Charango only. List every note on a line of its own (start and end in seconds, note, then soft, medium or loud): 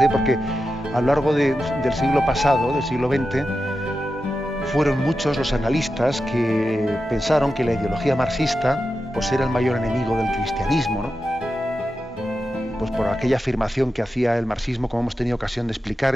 0.00 0.10 G5 medium
0.10 0.46 E4 medium
0.10 0.47 A4 loud
0.10 0.47 C5 medium
0.10 0.46 E5 medium
0.10 0.47 A5 medium
0.47 0.66 E4 medium
0.47 0.65 C5 medium
0.47 0.66 E5 medium
0.47 0.64 A5 medium
0.66 0.83 E4 medium
0.66 0.84 C5 medium
0.66 0.84 A5 medium
0.84 1.21 E4 loud
0.84 1.22 A4 medium
0.84 1.22 C5 medium
0.84 1.20 E5 medium
0.84 1.22 A5 loud
1.22 1.41 E4 medium
1.22 1.40 C5 medium
1.22 1.41 E5 medium
1.22 1.39 A5 medium
1.40 1.58 E4 soft
1.40 1.58 C5 soft
1.40 1.59 A5 medium
1.59 1.96 E4 medium
1.59 1.97 A4 medium
1.59 1.96 C5 medium
1.59 1.96 E5 medium
1.59 1.97 A5 medium
1.97 2.15 E4 medium
1.97 2.15 C5 medium
1.97 2.15 E5 medium
1.97 2.14 A5 medium
2.15 2.34 E4 soft
2.15 2.34 C5 soft
2.15 2.35 A5 medium
2.35 2.71 E4 medium
2.35 2.73 A4 medium
2.35 2.72 C5 medium
2.35 2.71 E5 medium
2.35 2.72 A5 medium
2.73 2.92 E4 medium
2.73 2.91 C5 medium
2.73 2.92 E5 soft
2.73 2.90 A5 medium
2.91 3.11 E4 soft
2.91 3.10 C5 soft
2.91 3.10 A5 medium
3.10 3.48 G4 medium
3.10 3.47 B4 medium
3.10 3.47 D5 medium
3.10 3.46 G5 medium
3.10 3.48 B5 medium
3.48 3.67 B4 medium
3.48 3.67 D5 medium
3.48 3.67 G5 soft
3.48 3.66 B5 medium
3.67 3.86 B4 soft
3.67 3.86 D5 soft
3.67 3.86 B5 soft
3.86 4.24 G4 medium
3.86 4.23 B4 medium
3.86 4.24 D5 medium
3.86 4.23 G5 medium
3.86 4.24 B5 medium
4.24 4.43 B4 medium
4.24 4.42 D5 medium
4.24 4.43 G5 soft
4.24 4.41 B5 medium
4.43 4.61 B4 soft
4.43 4.62 D5 soft
4.43 4.61 B5 soft
4.61 4.98 E4 medium
4.61 4.99 G#4 medium
4.61 4.99 B4 medium
4.61 4.98 E5 medium
4.61 4.99 G#5 medium
4.99 5.18 E4 medium
4.99 5.17 B4 medium
4.99 5.18 E5 medium
4.99 5.16 G#5 medium
5.18 5.35 E4 soft
5.18 5.35 B4 medium
5.18 5.35 G#5 medium
5.36 5.73 E4 medium
5.36 5.74 G#4 medium
5.36 5.74 B4 medium
5.36 5.73 E5 medium
5.36 5.74 G#5 medium
5.74 5.93 E4 medium
5.74 5.92 B4 medium
5.74 5.93 E5 medium
5.74 5.92 G#5 medium
5.93 6.11 E4 soft
5.93 6.12 B4 soft
5.93 6.12 G#5 medium
6.12 6.49 E4 medium
6.12 6.50 A4 medium
6.12 6.50 C5 medium
6.12 6.48 E5 medium
6.12 6.50 A5 medium
6.50 6.69 E4 medium
6.50 6.68 A4 medium
6.50 6.69 E5 medium
6.50 6.67 A5 medium
6.68 6.86 E4 soft
6.68 6.87 A4 soft
6.68 6.87 A5 soft
6.87 7.24 E4 medium
6.87 7.25 A4 medium
6.87 7.25 C5 medium
6.87 7.24 E5 medium
6.87 7.25 A5 medium
7.25 7.44 E4 medium
7.25 7.44 A4 soft
7.25 7.44 E5 soft
7.25 7.43 A5 medium
7.44 7.64 E4 soft
7.44 7.61 A4 soft
7.44 7.63 A5 medium
7.62 8.00 A4 medium
7.62 8.00 C5 medium
7.62 8.00 F5 medium
8.01 8.20 A4 medium
8.01 8.20 C5 medium
8.01 8.19 F5 medium
8.20 8.37 C5 soft
8.20 8.38 F5 soft
8.38 8.74 A4 medium
8.38 8.75 C5 medium
8.38 8.76 F5 medium
8.75 8.95 A4 soft
8.75 8.95 C5 soft
8.75 8.94 F5 medium
8.95 9.13 C5 soft
8.95 9.14 F5 soft
9.14 9.52 G4 medium
9.14 9.50 B4 medium
9.14 9.51 D5 medium
9.14 9.50 G5 medium
9.14 9.51 B5 medium
9.51 9.70 B4 medium
9.51 9.69 D5 medium
9.51 9.70 G5 medium
9.51 9.68 B5 medium
9.70 9.88 B4 soft
9.70 9.88 D5 soft
9.70 9.88 B5 soft
9.89 10.27 G4 medium
9.89 10.26 B4 medium
9.89 10.26 D5 medium
9.89 10.25 G5 medium
9.89 10.26 B5 medium
10.26 10.45 B4 soft
10.26 10.45 D5 medium
10.26 10.46 G5 medium
10.26 10.44 B5 medium
10.45 10.63 B4 soft
10.45 10.64 D5 soft
10.45 10.64 B5 medium
10.64 11.02 E4 medium
10.64 11.02 G#4 medium
10.64 11.02 B4 medium
10.64 11.01 E5 medium
10.64 11.02 G#5 medium
11.02 11.22 E4 medium
11.02 11.21 B4 medium
11.02 11.21 E5 medium
11.02 11.21 G#5 medium
11.22 11.40 E4 soft
11.22 11.40 B4 soft
11.22 11.40 G#5 soft
11.41 11.78 E4 medium
11.41 11.78 G#4 medium
11.41 11.78 B4 medium
11.41 11.78 E5 medium
11.41 11.79 G#5 medium
11.79 11.97 E4 medium
11.79 11.97 B4 medium
11.79 11.98 E5 medium
11.79 11.96 G#5 medium
11.97 12.16 E4 soft
11.97 12.16 B4 soft
11.97 12.16 G#5 medium
12.16 12.54 E4 medium
12.16 12.54 A4 medium
12.16 12.54 C5 medium
12.16 12.54 E5 medium
12.16 12.55 A5 medium
12.55 12.74 E4 medium
12.55 12.73 C5 medium
12.55 12.73 E5 medium
12.55 12.72 A5 medium
12.73 12.92 E4 soft
12.73 12.92 C5 soft
12.73 12.92 A5 soft
12.93 13.30 E4 medium
12.93 13.30 A4 medium
12.93 13.30 C5 medium
12.93 13.30 E5 medium
12.93 13.31 A5 medium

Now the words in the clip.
¿eh? porque a lo largo del siglo pasado, del siglo XX, fueron muchos los analistas que pensaron que la ideología marxista pues, era el mayor enemigo del cristianismo. ¿no? y pues por aquella afirmación que hacía el marxismo, como hemos tenido ocasión de explicar